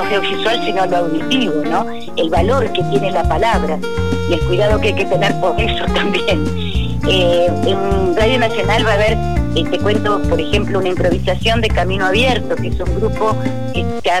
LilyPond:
<<
  \new Staff \with { instrumentName = "Tenor saxophone" } { \time 4/4 \key bes \major \tempo 4 = 103 g'8. f'8. d'8 d'8. bes8. r8 | des'8 f'4. aes'8 bes'4. | des'8 f'4. aes'8 bes'4 r8 | d'8 f'4. a'8 bes'8 a'8 f'8 |
d'2. r4 | r8 d'8 c'8 a8 c'4. bes8 | }
  \new Staff \with { instrumentName = "Clean electric guitar" } { \time 4/4 \key bes \major d'8 c'8 r4 bes16 c'8 c'8 r8. | des'8 c'8 r4 bes16 c'8 c'8 r8. | des'8 c'8 r4 bes16 c'8 c'8 r8. | d'8 c'8 r4 bes16 c'8 c'8 r8. |
d'8 c'8 r4 bes16 c'8 c'8 r8. | c'8 r4 d'8 bes8 f'8 d'8 r8 | }
  \new Staff \with { instrumentName = "Tine electric piano" } { \time 4/4 \key bes \major <f d' ees' g'>8. <f d' ees' a'>8 <ees f d' a'>4.~ <ees f d' a'>16 r8 <ges bes f' aes'>8~ | <ges bes f' aes'>8 r16 <ges bes f' bes'>8 <ges bes f' aes'>4.~ <ges bes f' aes'>16 r4 | <ges bes f' bes'>8. <ges bes f' bes'>8 <ges bes f' bes'>4.~ <ges bes f' bes'>16 r8 <d bes c' a'>8~ | <d bes c' a'>8 r16 <d bes c' a'>8 <d bes c' f'>4.~ <d bes c' f'>16 r4 |
<d bes c' f'>8. <d bes c' a'>8 <d bes c' a'>4.~ <d bes c' a'>16 r4 | <d bes c' a'>8. <d bes c' a'>8 <d bes c' g'>4.~ <d bes c' g'>16 r4 | }
  \new Staff \with { instrumentName = "Fretless electric bass" } { \clef bass \time 4/4 \key bes \major r1 | ges,8 r16 ees8 r16 des,16 r16 ges8 r16 f,8. c8 | ges,8 r16 ees8 r16 des,16 r16 ges8 r16 f,8. bes,,8 | bes,,8 r16 g,8 r16 f,16 r16 bes,8 r16 a,,8. d,8 |
bes,,8 r16 g,8 r16 f,16 r16 bes,8 r16 a,,16 c,8 bes,,8 | bes,,8 r16 f,8 r16 bes,16 r16 bes,,8 r16 bes,8. f,16 r16 | }
  \new DrumStaff \with { instrumentName = "Drums" } \drummode { \time 4/4 r4 r4 r4 r4 | <hhp bd cymr>8 <hhp cymr>16 cymr16 <hhp cymr sn>8 <hhp bd cymr>16 cymr16 <hhp bd cymr>8 <hhp cymr>16 <cymr sn>16 <hhp cymr sn>8 <hhp bd cymr sn>16 <cymr sn>16 | <hhp bd cymr>8 <hhp cymr>16 cymr16 <hhp cymr sn>8 <hhp bd cymr>16 <cymr sn>16 <hhp bd cymr>8 <hhp cymr>16 cymr16 <hhp cymr sn>8 <hhp bd cymr>16 <cymr sn>16 | <hhp cymr>8 <hhp cymr>16 cymr16 <hhp cymr sn>8 <hhp bd cymr>16 <cymr sn>16 <hhp bd cymr>8 <hhp cymr>16 cymr16 <hhp cymr sn>8 <hhp bd cymr>16 <cymr sn>16 |
<hhp bd cymr>8 <hhp cymr>16 cymr16 <hhp cymr sn>8 <hhp bd cymr>16 <cymr sn>16 <hhp bd cymr>8 <hhp cymr>16 <cymr sn>16 <hhp cymr sn>8 <hhp tommh>16 tomfh16 | <bd cymr>8 <hhp cymr>16 cymr16 <cymr sn>8 <hhp cymr>16 <bd cymr>16 <bd cymr>8 <hhp cymr>16 <cymr sn>16 <cymr sn>8 <hhp cymr>16 <cymr sn>16 | }
>>